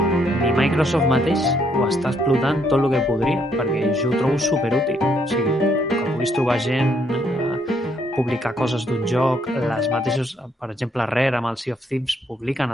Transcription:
Already playing: cello F2, clean electric guitar G4, grand piano G4, celesta A#5
0.11 cello F3, grand piano F4
0.25 cello G3, clean electric guitar C5
0.40 clean electric guitar G4, grand piano G4, celesta F5
0.55 cello G#3, clean electric guitar G#4, grand piano G#4
0.70 cello D#3, grand piano F4
0.84 cello F3, clean electric guitar C5
1.00 grand piano A#4, clean electric guitar F5
1.14 cello A#3, grand piano G4, clean electric guitar C5
1.30 cello G3, grand piano D#4, celesta G5
1.44 cello C3, clean electric guitar F5
1.59 grand piano G#4, clean electric guitar A#4, celesta G#5
1.74 cello G#3, grand piano G4, clean electric guitar G4, celesta A#5
1.89 cello F3, grand piano F4
2.04 cello G3, clean electric guitar C5
2.18 grand piano G4, clean electric guitar G4, celesta F5
2.33 cello A#3, grand piano G4, clean electric guitar A#4
2.49 cello D3
2.63 grand piano D#4, clean electric guitar D5
2.78 clean electric guitar G5
2.93 cello C4, clean electric guitar D5
3.08 grand piano G4
3.22 cello C3, grand piano D4, clean electric guitar G5, celesta A#5
3.37 clean electric guitar C5
3.52 cello A#3, clean electric guitar G4, grand piano A#4
3.67 cello D#3, grand piano G4
3.82 cello G3, grand piano D#4, clean electric guitar D5
3.97 clean electric guitar G4
4.12 cello A#3, grand piano G4, clean electric guitar A#4
4.26 cello D3
4.41 grand piano D#4, clean electric guitar D5
4.56 clean electric guitar G5
4.71 cello C4, clean electric guitar D5
4.86 grand piano G4
5.01 cello C3, grand piano D4, clean electric guitar G5, celesta A#5
5.16 clean electric guitar C5
5.30 cello A#3, clean electric guitar G4, grand piano A#4
5.46 cello D#3, grand piano G4
5.60 cello G3, grand piano D#4, clean electric guitar D5
5.75 clean electric guitar G4
5.90 cello A#3, grand piano G#4, clean electric guitar A#4
6.05 cello D#3
6.20 grand piano F4, clean electric guitar D#5
6.35 clean electric guitar G#5
6.50 cello C4, clean electric guitar D#5
6.64 grand piano G#4
6.79 cello C3, grand piano D#4, clean electric guitar G#5
7.09 cello A#3, clean electric guitar G#4, grand piano A#4
7.24 cello F3, grand piano G#4
7.39 grand piano F4, clean electric guitar D#5
7.53 clean electric guitar G#4
7.68 cello A#3, grand piano G#4, clean electric guitar A#4
7.84 cello D#3
7.98 grand piano F4, clean electric guitar D#5
8.13 clean electric guitar G#5
8.28 cello C4, clean electric guitar D#5
8.43 grand piano G#4
8.57 cello C3, grand piano D#4, clean electric guitar G#5
8.87 cello A#3, clean electric guitar G#4, grand piano A#4
9.02 cello F3, grand piano G#4
9.17 grand piano F4, clean electric guitar D#5
9.32 clean electric guitar G#4
9.47 cello A#3, clean electric guitar A#4
9.62 cello D3
9.76 grand piano D#4, clean electric guitar D5
9.91 clean electric guitar G5
10.06 cello C4, clean electric guitar D5

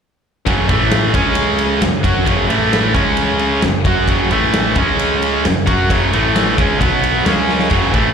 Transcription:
0.46 picked electric bass F#1, distorted electric guitar F#2 C#3 F#3, kick, ride
0.69 picked electric bass A1, distorted electric guitar A2 E3 A3, kick, ride
0.81 snare
0.91 snare, ride
1.13 picked electric bass C#2, distorted electric guitar C#3 G#3 C#4, kick, ride
1.35 ride
1.59 ride
1.81 picked electric bass F#1, distorted electric guitar F#2 C#3, snare, ride
2.03 picked electric bass F#2, distorted electric guitar F#3 C#4 F#4, kick, ride
2.26 picked electric bass F#1, distorted electric guitar F#2 C#3 F#3, kick, ride
2.49 picked electric bass A1, distorted electric guitar A2 E3 A3, ride
2.61 snare
2.73 snare, ride
2.94 picked electric bass C#2, distorted electric guitar C#3 G#3 C#4, kick, ride
3.17 ride
3.39 ride
3.62 picked electric bass F#1, distorted electric guitar F#2 C#3, snare, ride
3.84 picked electric bass F#2, distorted electric guitar F#3 C#4 F#4, kick, ride
4.08 picked electric bass F#1, distorted electric guitar F#2 C#3 F#3, kick, ride
4.30 picked electric bass A1, distorted electric guitar A2 E3 A3, ride
4.43 snare
4.54 snare, ride
4.75 picked electric bass C#2, distorted electric guitar C#3 G#3 C#4, kick, ride
4.99 ride
5.22 ride
5.44 picked electric bass F#1, distorted electric guitar F#2 C#3, snare, ride
5.66 picked electric bass F#2, distorted electric guitar F#3 C#4 F#4, kick, ride
5.90 picked electric bass F#1, distorted electric guitar F#2 C#3 F#3, kick, ride
6.13 picked electric bass A1, distorted electric guitar A2 E3 A3, ride
6.36 snare, ride
6.57 picked electric bass C#2, distorted electric guitar C#3 G#3 C#4, kick, ride
6.79 picked electric bass B1, distorted electric guitar B2 F#3 B3, kick, ride
7.04 ride
7.24 picked electric bass C#2, distorted electric guitar C#3 G#3 C#4, snare, ride
7.38 snare
7.49 snare
7.59 snare
7.70 picked electric bass F#1, distorted electric guitar F#2 C#3 F#3, kick, crash
7.92 picked electric bass A1, distorted electric guitar A2 E3 A3, kick, ride

